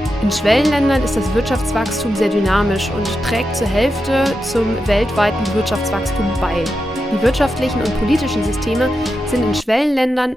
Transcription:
Already playing: clean electric guitar D#4 G#4, analog synth pad G#4 D#5
0.05 fingered electric bass E1, overdriven electric guitar E3 G#3 C#4 D#4 G#4, analog synth pad C#5 C#6, kick, closed hi-hat
0.35 overdriven electric guitar C#4 D#4 G#4, closed hi-hat
0.50 fingered electric bass E1
0.65 fingered electric bass E1, overdriven electric guitar G#3 C#4 D#4 G#4, snare, closed hi-hat
0.95 overdriven electric guitar C#4 D#4 G#4, kick, closed hi-hat
1.25 fingered electric bass E1, overdriven electric guitar E3 G#3 C#4 D#4 G#4, kick, closed hi-hat
1.55 overdriven electric guitar C#4 D#4 G#4, kick, closed hi-hat
1.85 overdriven electric guitar G#3 C#4 D#4 G#4, snare, closed hi-hat
2.15 overdriven electric guitar C#4 D#4 G#4, closed hi-hat
2.45 fingered electric bass E1, overdriven electric guitar E3 F#3 B3 E4 G#4, analog synth pad F#5 B5, kick, closed hi-hat
2.75 overdriven electric guitar B3 E4 G#4, clean electric guitar F#4, closed hi-hat
2.90 fingered electric bass E1
3.05 fingered electric bass E1, overdriven electric guitar F#3 B3 E4 G#4, snare, closed hi-hat
3.35 overdriven electric guitar B3 E4 G#4, clean electric guitar F#4, closed hi-hat
3.65 fingered electric bass E1, overdriven electric guitar E3 F#3 B3 E4 G#4, kick, closed hi-hat
3.95 overdriven electric guitar B3 E4 G#4, clean electric guitar F#4, closed hi-hat
4.25 fingered electric bass F#1, overdriven electric guitar F#3 B3 E4 G#4, snare, closed hi-hat
4.55 fingered electric bass F#1, overdriven electric guitar B3 E4 G#4, clean electric guitar F#4, closed hi-hat
4.85 fingered electric bass E1, overdriven electric guitar E3 F#3 C#4 E4 A#4, analog synth pad A#4 C#5 C#6, kick, closed hi-hat
5.15 overdriven electric guitar C#4 E4 A#4, closed hi-hat
5.30 fingered electric bass E1
5.45 fingered electric bass E1, overdriven electric guitar F#3 C#4 E4 A#4, clean electric guitar F#4, snare, closed hi-hat
5.75 overdriven electric guitar C#4 E4 A#4, closed hi-hat
6.05 fingered electric bass E1, overdriven electric guitar E3 F#3 C#4 E4 A#4, clean electric guitar F#4, kick, closed hi-hat
6.35 overdriven electric guitar C#4 E4 A#4, kick, closed hi-hat
6.64 overdriven electric guitar F#3 C#4 E4 A#4, clean electric guitar F#4, snare, closed hi-hat
6.94 overdriven electric guitar C#4 E4 A#4, closed hi-hat
7.25 fingered electric bass E1, overdriven electric guitar E3 F#3 C4 D#4 G#4, analog synth pad G#4 D#5 C6, kick, closed hi-hat
7.55 overdriven electric guitar C4 D#4 G#4, closed hi-hat
7.70 fingered electric bass E1
7.85 fingered electric bass E1, overdriven electric guitar F#3 C4 D#4 G#4, snare, closed hi-hat
8.15 overdriven electric guitar C4 D#4 G#4, closed hi-hat
8.45 fingered electric bass E1, overdriven electric guitar E3 F#3 C4 D#4 G#4, kick, closed hi-hat
8.75 overdriven electric guitar C4 D#4 G#4, closed hi-hat
9.05 fingered electric bass F#1, overdriven electric guitar F#3 C4 D#4 G#4, snare, closed hi-hat
9.35 fingered electric bass F#1, overdriven electric guitar C4 D#4 G#4, closed hi-hat

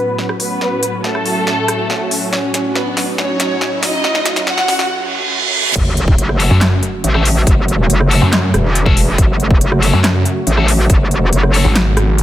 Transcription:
Already playing: supersaw synth A2 F#3 C#4 F#4, violin section B3 B4, riser
0.18 snare
0.29 cross-stick
0.40 violin section B3 B4, open hi-hat
0.61 snare
0.83 closed hi-hat
1.04 violin section A3 A4, snare
1.15 cross-stick
1.26 open hi-hat
1.47 snare
1.68 cross-stick, closed hi-hat
1.90 snare
2.11 open hi-hat
2.33 violin section C#4 C#5, snare
2.54 snare, closed hi-hat
2.75 violin section B3 B4, snare
2.97 snare, open hi-hat
3.18 violin section C#4 C#5, snare
3.40 snare, closed hi-hat
3.61 snare
3.83 violin section D#4 D#5, snare, open hi-hat
4.04 snare
4.15 snare
4.25 snare, closed hi-hat
4.36 snare, closed hi-hat
4.47 violin section F#4 F#5, snare
4.58 snare
4.68 snare, open hi-hat
4.79 snare
4.90 reverse cymbal
5.75 wobble bass F#1, supersaw synth C#3 F#3 A3 F#4, kick, closed hi-hat, crash, sub drop
5.97 closed hi-hat
6.08 kick
6.18 wobble bass F#1, closed hi-hat
6.29 cross-stick
6.40 distorted electric guitar C#4 F#4 A4, open hi-hat
6.51 detuned saw bass F#2
6.61 snare, clap, closed hi-hat
6.83 closed hi-hat
7.04 wobble bass A1, closed hi-hat
7.15 distorted electric guitar C#4 F#4 A4, cross-stick
7.25 open hi-hat
7.47 wobble bass F#1, kick, closed hi-hat
7.68 closed hi-hat
7.90 wobble bass F#1, closed hi-hat
8.01 cross-stick
8.11 distorted electric guitar C#4 F#4 A4, open hi-hat
8.22 detuned saw bass F#2
8.33 snare, clap, closed hi-hat
8.54 wobble bass E1, cross-stick, closed hi-hat
8.75 closed hi-hat
8.86 distorted electric guitar C#4 F#4 A4, kick
8.97 open hi-hat
9.18 wobble bass F#1, kick, closed hi-hat
9.40 closed hi-hat
9.51 kick
9.61 wobble bass F#1, closed hi-hat
9.72 cross-stick
9.82 distorted electric guitar C#4 F#4 A4, open hi-hat
9.93 detuned saw bass F#2
10.04 snare, clap, closed hi-hat
10.25 closed hi-hat
10.47 wobble bass A1, closed hi-hat
10.58 distorted electric guitar C#4 F#4 A4, cross-stick
10.68 open hi-hat
10.90 wobble bass F#1, kick, closed hi-hat
11.11 closed hi-hat
11.33 wobble bass F#1, closed hi-hat
11.43 cross-stick
11.54 distorted electric guitar C#4 F#4 A4, open hi-hat
11.65 detuned saw bass G#1
11.75 snare, clap, closed hi-hat
11.97 cross-stick, closed hi-hat
12.18 closed hi-hat

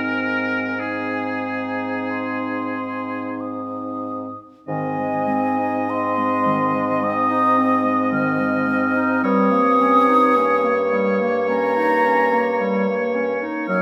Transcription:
Already playing: bassoon G#2, french horn C4, clarinet D#4, oboe A#4, flute G#5
0.78 french horn C4, clarinet D#4, oboe G#4, flute G#5
2.10 flute C6
3.41 flute D#6
4.68 bassoon G#2, clarinet D#3, french horn C4, oboe D#5, flute G#5
4.98 clarinet G#3
5.28 clarinet C4
5.59 clarinet D#4
5.88 clarinet C4, flute C6
6.18 clarinet G#3
6.46 clarinet D#3
6.75 clarinet G#3
7.03 clarinet C4, flute D#6
7.30 clarinet D#4
7.58 clarinet C4
7.85 clarinet G#3
8.12 clarinet D#3, flute F6
8.40 clarinet G#3
8.68 clarinet C4
8.96 clarinet D#4
9.23 bassoon G2, clarinet G3, oboe C#5, flute D#6
9.51 clarinet A#3
9.79 clarinet C#4
10.08 clarinet D#4
10.36 french horn A#3, clarinet C#4
10.64 clarinet A#3
10.92 clarinet G3
11.20 clarinet A#3
11.49 clarinet C#4, flute A#5
11.77 clarinet D#4
12.06 clarinet C#4
12.33 clarinet A#3
12.61 clarinet G3
12.88 clarinet A#3
13.15 clarinet C#4
13.42 clarinet D#4
13.68 bassoon F#2, clarinet F#3, flute F6

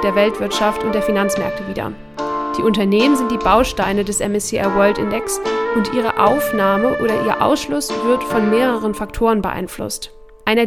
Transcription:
Already playing: hammered dulcimer F3 D4 F4, accordion A#4
0.11 clarinet A4, accordion A4
0.31 clarinet G4, accordion G4
0.37 clarinet G4 A4
0.44 accordion G4
0.50 hammered dulcimer A3 D4 F4, clarinet A4, accordion A4, snare, ride
0.89 clarinet D5
0.94 accordion D5
1.36 upright bass D2, kick, ride
2.17 hammered dulcimer A3 D4 F4, ride
2.99 hammered dulcimer A3 D4 F4, snare, ride
3.40 ride
3.81 upright bass A1, kick, ride
4.54 accordion C#5, clarinet C#5
4.61 hammered dulcimer E3 C#4 E4, clarinet A#4, accordion A#4, ride
5.03 clarinet A4, accordion A4
5.24 clarinet G4, accordion G4
5.44 hammered dulcimer A3 C#4 E4, accordion A4, clarinet A4, snare, ride
5.64 accordion A#4, clarinet A#4
5.85 accordion A4, clarinet A4
6.24 upright bass D2, accordion D5, clarinet D5, kick, ride
7.07 hammered dulcimer A3 D4 F4, ride
7.89 hammered dulcimer A3 D4 F4, snare, ride
8.29 upright bass D2, hammered dulcimer A3 D4 F4, accordion D5, clarinet D5, kick, crash

